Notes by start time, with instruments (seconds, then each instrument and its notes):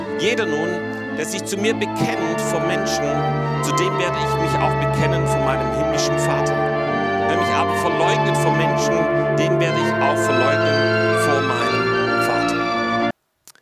0.05 double bass section A1, cello section A2, viola section D4, clarinet A4, violin section F5 A5
0.58 viola section D4
0.83 viola section C4
1.08 double bass section A1, cello section A2, viola section C#4, violin section E5 A5
1.34 viola section D4
1.60 viola section C#4, violin section F4 F5, flute F5
1.72 violin section A4 A5, flute A5
1.85 viola section E4
1.97 violin section G4 G5, flute G5
2.10 double bass section D2, cello section D3, viola section A3 F4, bassoon A3, clarinet D4, violin section F4 F5, french horn section A4, oboe D5, flute F5
2.22 violin section A#4 A#5, flute A#5
2.47 violin section A4 A5, flute A5
2.58 violin section G4 G5, flute G5
2.95 violin section F4 F5, flute F5
3.06 viola section A#3 E4, bassoon A#3, clarinet G4, violin section G4 G5, french horn section A#4, oboe E5, flute G5
3.42 violin section A#4 A#5, flute A#5
3.55 french horn section G4, violin section C5 C6, flute C6
3.90 violin section A#4 A#5, flute A#5
4.03 double bass section C#2, cello section C#3, viola section G3, bassoon A3, violin section A4 A5, french horn section A4, flute A5
4.52 french horn section A4
4.97 violin section A#4 A#5, flute A#5
5.22 violin section A4 A5, flute A5
5.45 french horn section E4, violin section G4 G5, flute G5
5.56 violin section A4 A5, flute A5
5.80 violin section G4 G5, flute G5
5.92 double bass section D2, cello section D3, viola section A3 D4, french horn section F4, clarinet F4, violin section F4 F5, oboe D5, flute F5
6.03 violin section A#4 A#5, flute A#5
6.27 violin section A4 A5, flute A5
6.39 violin section G4 G5, french horn section A4, flute G5
6.75 violin section F4 F5, flute F5
6.86 double bass section G1, cello section G2, bassoon A#3, viola section A#3, clarinet D4, french horn section G4, violin section G4 G5, flute G5
7.21 violin section A#4 A#5, flute A#5
7.32 violin section C5 C6, flute C6
7.68 violin section A#4 A#5, flute A#5
7.79 double bass section D2, cello section D3, bassoon A3, viola section A3 F4, clarinet F4, violin section A4 A5, flute A5
8.27 french horn section F4
8.75 french horn section A4
9.22 french horn section G4
9.68 double bass section A1, cello section A2, viola section F3, bassoon A3, french horn section F4, clarinet F4, oboe C5, violin section C5 C6, flute C6
9.80 violin section A#4 A#5, flute A#5
10.04 violin section C5 C6, flute C6
10.17 french horn section A4
10.26 violin section E5 E6, flute E6
10.51 violin section F5 F6, flute F6
10.63 violin section G5 G6, flute G6
10.87 violin section F5 F6, flute F6
11.11 violin section D5 D6, flute D6
11.35 violin section E5 E6, flute E6
11.58 double bass section A#1, cello section A#2, bassoon A#3, clarinet D4, viola section D4, french horn section G4, oboe D5, violin section D5 D6, flute D6
11.69 violin section F5 F6, flute F6
11.94 violin section G5 G6, flute G6
12.05 bassoon A#3, clarinet D4, french horn section F4, oboe D5, violin section F5 F6, flute F6
12.42 violin section E5 E6, flute E6
12.53 bassoon A#3, clarinet D4, oboe D5, violin section D5 D6, flute D6
12.89 violin section D5 D6, flute D6
13.00 bassoon A#3, clarinet D4, violin section F4 F5, oboe D5, flute F5